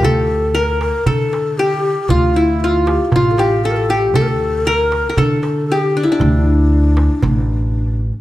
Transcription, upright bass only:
\new Staff \with { instrumentName = "Upright bass" } { \clef bass \time 4/4 \key d \minor \tempo 4 = 117 d,2 d2 | d,2 a,,2 | d,2 d2 | d,2 a,,2 | }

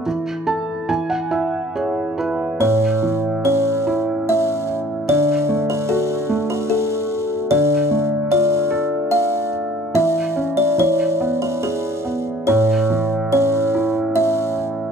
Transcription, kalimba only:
\new Staff \with { instrumentName = "Kalimba" } { \time 3/4 \key a \major \tempo 4 = 73 b'2 r4 | cis''4 cis''4 e''4 | d''8. b'16 a'8. b'16 a'8. r16 | d''4 d''4 f''4 |
e''8. d''16 cis''8. b'16 b'8. r16 | cis''4 cis''4 e''4 | }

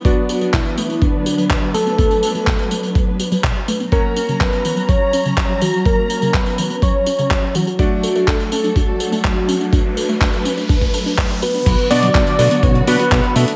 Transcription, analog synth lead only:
\new Staff \with { instrumentName = "Analog synth lead" } { \time 4/4 \key b \minor \tempo 4 = 124 fis'4 e'4 d'4. a'8~ | a'2~ a'8 r4. | ais'4 b'4 cis''4. fis'8 | ais'4 b'4 cis''4. fis'8 |
fis'4 a'8 a'8 fis'2~ | fis'2. r8 b'8~ | b'8 d''4. cis''8 b'4 a'8 | }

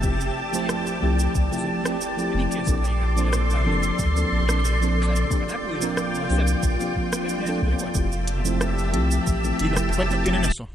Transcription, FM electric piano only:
\new Staff \with { instrumentName = "FM electric piano" } { \time 4/4 \key f \major \tempo 4 = 91 <f a c' e' g'>16 r8 <f a c' e' c''>8. <f a c' e' g'>8. <f a c' e' g'>8 <f a c' e' g'>16 r16 <f a c' e' g'>8. | <f bes c' d' a'>16 r8 <f bes c' d' c''>8. <f bes c' d' a'>8. <f bes c' d' a'>8 <f bes c' d' a'>16 r16 <f bes c' d' a'>8. | <f bes c' d' g'>16 r8 <f bes c' d' bes'>8. <f bes c' d' g'>8. <f bes c' d' g'>16 <f bes c' d' f'>8. <f bes c' d' a'>8. | <f a c' e' g'>16 r8 <f a c' e' c''>8. <f a c' e' g'>8. <f a c' e' g'>8 <f a c' e' g'>16 r16 <f a c' e' g'>8. | }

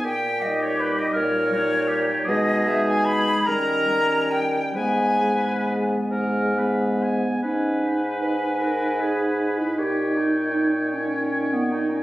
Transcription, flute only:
\new Staff \with { instrumentName = "Flute" } { \time 6/8 \key gis \minor \tempo 4. = 51 g''8 dis''16 cis''16 b'16 dis''16 cis''4. | dis''8 e''16 gis''16 b''8 ais''4 g''8 | gis''4. r4. | gis''2. |
g''2. | }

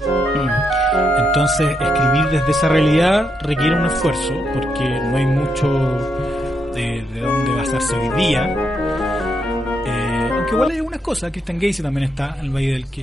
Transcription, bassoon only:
\new Staff \with { instrumentName = "Bassoon" } { \clef bass \time 4/4 \key des \major \tempo 4 = 136 des4 r4 des4 r4 | des4 r4 aes,4 r4 | ges,4 bes,4 aes,4 aes,4 | des2.~ des8 r8 |
des4 c8 bes,8 aes,8 ges,8 aes,8 ees,8 | aes,8 ges,8 bes,8 bes,8 aes,8 bes,8 c8 ees8 | }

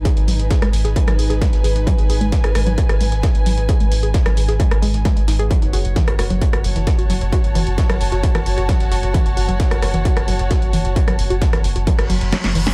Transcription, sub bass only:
\new Staff \with { instrumentName = "Sub bass" } { \clef bass \time 4/4 \key fis \dorian \tempo 4 = 132 r16 gis,,16 gis,,16 gis,,16 r16 gis,,16 gis,,16 gis,,16 r16 gis,,16 gis,,16 gis,,16 r16 gis,,16 gis,,16 gis,,16 | r16 gis,,16 gis,,16 gis,,16 r16 gis,,16 gis,,16 gis,,16 r16 gis,,16 gis,,16 gis,,16 r16 gis,,16 gis,,16 gis,,16 | r16 gis,,16 gis,,16 gis,,16 r16 gis,,16 gis,,16 gis,,16 r16 gis,,16 gis,,16 gis,,16 r16 gis,,16 gis,,16 gis,,16 | r16 fis,,16 fis,,16 fis,,16 r16 fis,,16 fis,,16 fis,,16 r16 fis,,16 fis,,16 fis,,16 r16 fis,,16 fis,,16 fis,,16 |
r16 fis,,16 fis,,16 fis,,16 r16 fis,,16 fis,,16 fis,,16 r16 fis,,16 fis,,16 fis,,16 r16 fis,,16 fis,,16 fis,,16 | r16 fis,,16 fis,,16 fis,,16 r16 fis,,16 fis,,16 fis,,16 r16 fis,,16 fis,,16 fis,,16 r16 fis,,16 fis,,16 fis,,16 | r16 fis,,16 fis,,16 fis,,16 r16 fis,,16 fis,,16 fis,,16 r16 fis,,16 fis,,16 fis,,16 r16 fis,,16 fis,,16 fis,,16 | }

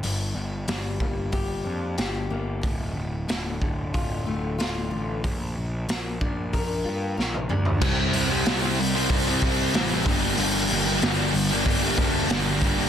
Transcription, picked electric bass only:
\new Staff \with { instrumentName = "Picked electric bass" } { \clef bass \time 4/4 \key g \dorian \tempo 4 = 93 g,,8 g,,8 g,,8 g,,8 g,,8 f,8 g,,8 g,,8 | d,,8 d,,8 d,,8 d,,8 d,,8 d,,8 d,,8 a,,8 | bes,,8 bes,,8 bes,,8 bes,,8 bes,,8 g,8 bes,,8 d,8 | c,8 c,8 c,4 c,4 a,,8 g,,8 |
g,,8 g,,8 g,,8 g,,8 g,,8 d,8 g,,8 g,,8 | }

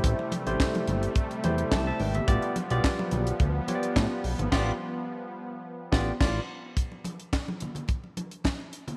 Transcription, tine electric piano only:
\new Staff \with { instrumentName = "Tine electric piano" } { \time 4/4 \key g \mixolydian \tempo 4 = 107 << { r2. <g' e'' a''>16 <c'' e'' a''>16 <b' g''>16 <g' e''>16~ | <g' e''>16 r2. r8. | r1 | r1 | } \\ { <a e' g' c''>8 r16 <a e' g' c''>4~ <a e' g' c''>16 r8 <a e' g' c''>4 r8 | <b f' g' d''>8 r16 <b f' g' d''>4~ <b f' g' d''>16 r8 <b f' g' cis'' d''>4 r8 | <b f' g' d''>8 r2 <b f' g' d''>8 <f' d''>8 r8 | r1 | } >> }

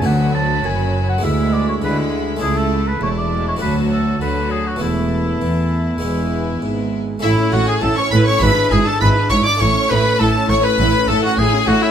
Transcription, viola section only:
\new Staff \with { instrumentName = "Viola section" } { \time 4/4 \key a \major \tempo 4 = 101 fis2 gis4 gis4 | a4 a8 gis8 fis4 fis4 | b2 b4.~ b16 r16 | e'16 cis'16 e'16 cis'16 e'16 cis'16 e'16 cis'16 e'16 d'16 e'16 d'16 e'16 d'16 e'16 d'16 |
e'16 cis'16 e'16 cis'16 e'16 cis'16 e'16 cis'16 e'16 cis'16 e'16 cis'16 e'16 cis'16 e'16 cis'16 | }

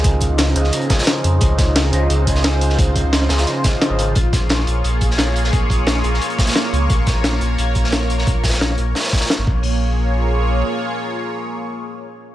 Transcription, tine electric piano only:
\new Staff \with { instrumentName = "Tine electric piano" } { \time 4/4 \key bes \minor \tempo 4 = 175 <des des' f' c'' ees''>4. <des des' f' c'' ees''>4 <des des' f' c'' aes''>4. | <des des' f' c'' ees''>4. <des des' f' c'' ees''>4 <des des' f' c'' aes''>4. | <des des' f' c'' ees''>4. <des des' f' c'' ees''>4 r8. <des des' f' c'' ees''>8. | r1 |
r1 | r1 | r1 | r1 |
r1 | }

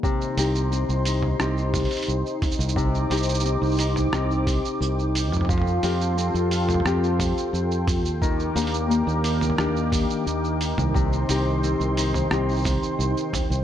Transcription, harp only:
\new Staff \with { instrumentName = "Harp" } { \time 4/4 \key c \dorian \tempo 4 = 88 c8 <c' ees' g'>8 c'8 ees'8 <c' ees' g'>2 | c8 <c' ees' g'>8 c'8 ees'8 <c' ees' g'>2 | f8 <c' f' g'>8 c'8 f'8 <c' f' g'>2 | ees8 <bes d' g'>8 bes8 d'8 <bes d' g'>2 |
c8 <c' ees' g'>8 c'8 ees'8 <c' ees' g'>2 | }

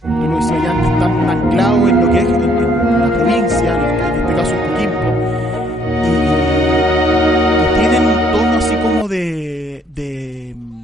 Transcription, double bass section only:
\new Staff \with { instrumentName = "Double bass section" } { \clef bass \time 6/8 \key ees \minor \tempo 4. = 79 ees,4. bes,,4. | ees,4. ees,4. | d,4. bes,,4. | ees,4. bes,,4. |
ees,2.~ | ees,2. | }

